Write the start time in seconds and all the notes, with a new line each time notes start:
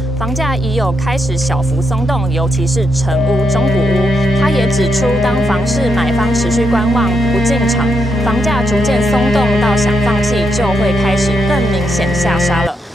Already playing: C2 C3 C5
3.12 G3 D#5
5.01 G#3
5.62 A#3
6.86 A#3
8.11 G#3
10.58 G3
11.83 F3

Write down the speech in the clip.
房价已有开始小幅松动，尤其是成屋、中古屋。他也指出，当房市买方持续观望不进场，房价逐渐松动到想放弃，就会开始更明显下杀了。